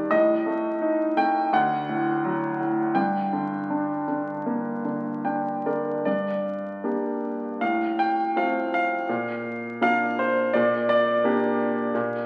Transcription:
Already playing: G2 D#3 G4 D5
0.11 A2 D#5
0.46 A3
0.82 D#4
1.17 A3 G5
1.53 D2 F#5
1.89 A2
2.25 F#3
2.60 A2
2.95 G2 G5
3.33 D3
3.70 D4
4.08 D3
4.46 A#3
4.85 D3
5.25 D4 G5
5.66 D3 A#4 D5
6.05 G2 D5
6.84 A#3 D4 G4
7.61 A2 F5
7.99 G5
8.36 A3 C4 F4 F5
8.74 F5
9.09 A#2
9.81 A#3 D4 F4 F5
10.19 C5
10.53 A#2 D5
10.89 D5
11.24 A#3 D4 G4
11.95 A#2

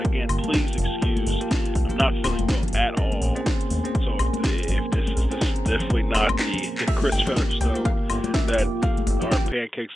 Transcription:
Already playing: A#3 F4 G4 A#4 F5 G5 A5
0.05 kick, closed hi-hat
0.29 G1, open hi-hat, high woodblock
0.44 closed hi-hat, high conga
0.54 kick, snare, closed hi-hat
0.68 closed hi-hat
0.73 closed hi-hat
0.78 F1, open hi-hat, low conga
1.02 A#3 F4 G4 A4, kick, closed hi-hat
1.17 closed hi-hat, high conga
1.27 G1, open hi-hat
1.41 A#3 F4 G4 A#4, closed hi-hat
1.51 kick, snare, closed hi-hat
1.66 closed hi-hat
1.75 C2, kick, open hi-hat, high conga
1.89 A#3 F4 G4 A#4, closed hi-hat, low conga
2.00 kick, closed hi-hat
2.24 D1, snare, open hi-hat, high woodblock
2.39 F1, closed hi-hat, high conga
2.49 kick, snare, closed hi-hat
2.63 closed hi-hat, low conga
2.68 closed hi-hat
2.73 G1, open hi-hat
2.97 C4 C#4 G#4 A#4 G#5 C6, kick, closed hi-hat
3.12 closed hi-hat, high conga
3.22 A#1 C6, open hi-hat
3.35 C4 C#4 G#4 C5, closed hi-hat
3.44 G#5, kick, snare, closed hi-hat
3.61 closed hi-hat
3.70 D#2, open hi-hat, high conga
3.84 C4 C#4 G#4 C5, closed hi-hat
3.95 kick, closed hi-hat
4.19 A#1, open hi-hat, high woodblock
4.33 closed hi-hat, high conga
4.44 kick, snare, closed hi-hat
4.58 closed hi-hat
4.63 closed hi-hat
4.68 G#1, open hi-hat, low conga
4.92 C4 C#4 G#4 A#4 A#5, kick, closed hi-hat
5.07 closed hi-hat, high conga
5.17 A#1, open hi-hat
5.31 C4 C#4 G#4 C5, closed hi-hat
5.41 kick, snare, closed hi-hat
5.56 closed hi-hat
5.65 D#2, kick, open hi-hat, high conga
5.79 C4 C#4 G#4 C5, closed hi-hat, low conga
5.90 kick, closed hi-hat
6.14 F1, snare, open hi-hat, high woodblock
6.29 G#1, closed hi-hat, high conga, high woodblock
6.39 snare, clap, closed hi-hat
6.54 closed hi-hat, low conga
6.58 closed hi-hat
6.63 open hi-hat
6.78 clap
6.87 A#3 F4 G4 A4 E5 G5 D6, kick, closed hi-hat, crash
7.02 closed hi-hat, high bongo, high conga
7.11 G1 G5, open hi-hat
7.26 A#3 F4 G4 A#4, closed hi-hat, high bongo, low conga
7.36 kick, snare, closed hi-hat
7.51 closed hi-hat
7.61 C2 G5, open hi-hat, high bongo, high conga
7.74 A#3 F4 G4 A#4, closed hi-hat
7.85 F5, kick, closed hi-hat, high bongo
8.09 G1, open hi-hat, high woodblock
8.24 closed hi-hat, high bongo, high conga
8.34 E5, kick, snare, closed hi-hat
8.48 closed hi-hat, high bongo
8.53 closed hi-hat
8.58 F1, open hi-hat
8.82 A#3 F4 G4 A4 F5, kick, closed hi-hat, high bongo
8.97 closed hi-hat, high conga
9.07 G1, open hi-hat, high bongo
9.21 A#3 F4 G4 A#4, closed hi-hat, low conga
9.31 G5, kick, snare, closed hi-hat
9.46 closed hi-hat, high bongo

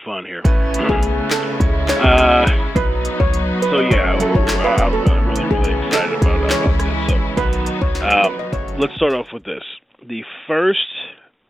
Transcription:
0.44 A1 C#3 A3 B3 C#4 E4 B4, kick, closed hi-hat
0.74 closed hi-hat
0.89 B1 G#4, kick
1.03 closed hi-hat
1.31 A4, snare, clap, closed hi-hat
1.60 C#2 G#3 C#4 E4 C#5, kick, closed hi-hat
1.88 G#3 C#4 E4 C#5, snare, clap, closed hi-hat
2.04 C#2, kick
2.18 cross-stick, closed hi-hat
2.47 B1, kick, closed hi-hat
2.75 B1 F#3 B3 D#4 B4, kick, closed hi-hat
3.05 closed hi-hat
3.20 C#2 C#5, kick
3.34 closed hi-hat
3.62 B4, closed hi-hat
3.78 D#5
3.90 F#1 F#3 A3 C#4 A4 C#5, kick, closed hi-hat
4.19 F#3 A3 C#4 A4, closed hi-hat
4.35 F#1 C#5, kick
4.48 cross-stick, snare, clap, closed hi-hat
4.64 B4
4.78 E1, closed hi-hat
4.93 A4
5.06 A1 C#3 E3 A3 B3 C#4 A4, kick, closed hi-hat
5.36 closed hi-hat
5.51 B1 G#4, kick
5.64 closed hi-hat
5.92 A4, snare, clap, closed hi-hat
6.21 C#2 E3 G#3 C#4 E4 G#4, kick, closed hi-hat
6.50 E3 G#3 C#4 G#4 C#5, snare, clap, closed hi-hat
6.66 C#2, kick
6.79 cross-stick, closed hi-hat
7.08 B1, kick, closed hi-hat
7.37 B1 D#3 F#3 B3 D#4 F#4 B4, kick, closed hi-hat
7.53 closed hi-hat
7.66 closed hi-hat
7.82 C#2 C#5, kick
7.95 snare, closed hi-hat
8.10 closed hi-hat
8.24 B4, closed hi-hat
8.39 D#5
8.52 F#1 C#3 F#3 A3 C#4 F#4 A4 C#5, kick, closed hi-hat
8.68 closed hi-hat
8.81 C#3 F#3 A3 F#4, closed hi-hat
8.97 F#1, kick
9.09 cross-stick, snare, clap, closed hi-hat
9.26 closed hi-hat
9.39 E1, kick, closed hi-hat

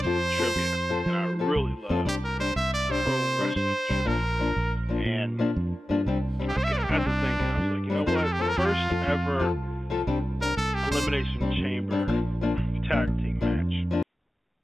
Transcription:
0.03 F2 F3 C4 F4 A4 C5
0.38 F3 C4 F4 A4
0.56 F2
0.89 F3 C4 F4 A4
1.06 F3
1.39 F3 C4 F4 A4
1.56 C2
1.89 F2 F3 C4 F4 A4
2.05 C2 G3 C4 D4 G4
2.24 A#4
2.39 G3 C4 D4 C5
2.56 C2 E5
2.74 D5
2.89 G3 C4 D4 C5
3.07 C3
3.39 G3 D4
3.56 G2 C5
3.89 C2 G3 C4 D4
4.05 A#1 F3 A#3 D4 A#4
4.39 F3 A#3 D4
4.56 A#1
4.89 F3 A#3 D4
5.06 A#2
5.39 F3 A#3 D4
5.56 F2
5.89 G2 F3 A#3 D4
6.06 C2 G3 C4 D4
6.40 G3 C4 D4
6.48 G4
6.56 C2 C5
6.64 E5
6.73 D5
6.78 A#4
6.83 G4
6.89 C2 G3 C4 D4
6.98 C4
7.06 C2 D4
7.39 C2 G3 C4 D4
7.57 G2
7.90 G3 C4 D4
8.06 F2 F3 C4 F4 A4 C5
8.15 A#4
8.23 A4
8.32 G4
8.39 F3 C4 F4 A4
8.49 A#4
8.57 F2 G4
8.65 F4
8.90 F2 F3 C4 F4 A4
9.07 F2
9.39 F2 F3 C4 F4 A4
9.58 C2
9.90 F3 C4 F4 A4
10.07 C2 G3 C4 D4
10.40 G3 C4 D4 A#4
10.57 C2 A4
10.74 G4
10.91 C2 G3 C4 D4 C5
11.07 C2
11.40 C2 G3 C4 D4
11.57 G2
11.91 G3 C4 D4
12.08 A#1 F3 A#3 D4
12.41 F3 A#3 D4
12.58 A#1
12.92 A#1 A#3 D4
13.08 A#1
13.41 A#1 F3 A#3 D4
13.59 F2
13.91 F3 A#3 D4

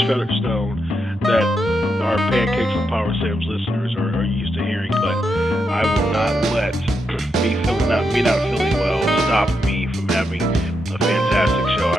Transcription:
Already playing: C3 G4
0.00 A#2 A3
0.29 A2 C3 G3
0.44 C2 C3 G3
0.75 E2
0.90 G2 C3 A3
1.21 A#2 C3 G3 D#5
1.36 G2 C3 G3
1.41 C5
1.56 A#4
1.67 E2
1.82 G2 C3 A3
2.01 D#4
2.13 G2 C3 G3
2.18 D#4
2.28 C2 C3 G3 C4
2.47 C4
2.60 G2
2.75 E2 C3 A3
3.05 A#1 C3 G3
3.21 E2 C3 G3
3.51 G2
3.67 A#2 C3 A3
3.98 A2 C3 G3
4.13 C2 C3 G3
4.44 E2
4.58 G2 C3 A3
4.89 A#2 C3 G3 D#5
5.04 G2 C3 G3 C5
5.23 A#4
5.35 E2
5.50 G2 C3 A3
5.68 D#4
5.81 F1 C3 G3 D#4
5.96 G1 G2 D3 F3 A3 A#3 B3 D4, kick, closed hi-hat
6.14 D4
6.26 D2, closed hi-hat
6.41 B1 G2 E3, snare, closed hi-hat
6.73 F1 G2 D3, closed hi-hat
6.88 B1 G2 D3, kick, snare, closed hi-hat
7.18 D2, closed hi-hat
7.34 F2 G2 E3 F3 A3 B3 D4, snare, closed hi-hat
7.64 G1 G2 D3 G4, kick, snare, closed hi-hat
7.79 F1 F2 C3 G3 A3 C4 D#4, kick, closed hi-hat
7.83 D4
7.98 G4
8.10 A1 G4, closed hi-hat
8.25 C2 F2 D3 D4, snare, closed hi-hat
8.45 G4
8.56 D#2 F2 C3 G4, closed hi-hat
8.71 C2 F2 C3 D4, kick, closed hi-hat
8.90 G4
9.01 A1 G3 A3 C4 D5, closed hi-hat
9.07 D#4
9.17 C2 F2 D3, snare, closed hi-hat
9.48 A#1 F2 C3, kick, closed hi-hat
9.63 C2 C3 G3, kick, closed hi-hat
9.93 G2, closed hi-hat
10.09 E2 C3 A3, snare, closed hi-hat
10.40 A#1 C3 G3 A#3 D4 E4, closed hi-hat
10.55 E2 C3 G3, kick, snare, closed hi-hat
10.85 G2, closed hi-hat
11.00 A#2 C3 G3 A3 A#3 D4 G4, snare, closed hi-hat
11.04 C5
11.31 A2 C3 G3, kick, closed hi-hat
11.47 C2 C3 G3 A#3 D4 E4, kick, closed hi-hat
11.65 D#5
11.78 E2 C5, closed hi-hat
11.92 G2 C3 A3, snare, closed hi-hat

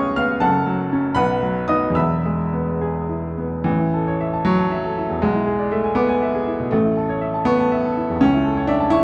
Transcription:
Already playing: C#2 G#3 B3 C#4 G#4 C#5 D#5 F5 F#5 C#6 D#6 F6 F#6
0.16 B3 F5 F6
0.40 F#1 F#2 A4 F#5 A5
0.66 F#3
0.93 C#4
1.15 B1 B4 F#5 B5
1.43 F#3
1.68 B3 D#4 D#5 D#6
1.90 E2
1.95 E1 E5 B5 E6
2.25 G#3
2.53 B3
2.81 G#4
3.09 E4
3.38 B3
3.64 A1 E3
3.79 E4
3.94 A4
4.08 C#5
4.20 E5
4.33 A5
4.45 F#3 C#6
4.58 A5
4.72 E5
4.84 A4
4.97 E4
5.10 E2
5.22 B1 G#3
5.35 E4
5.46 G#4
5.59 D5
5.71 A3 E5
5.84 G#5
5.95 B3 D6
6.09 G#5
6.23 E5
6.35 G#4
6.47 E4
6.60 B2
6.71 A1 A3
6.85 E4
6.97 A4
7.09 C#5
7.21 E5
7.34 A5
7.45 B3 C#6
7.60 A5
7.72 E5
7.85 A4
7.97 E4
8.10 E2
8.21 C#2 C#4
8.34 E4
8.44 A4
8.57 C#5
8.67 D4 E5
8.80 A5
8.90 E4 C#6

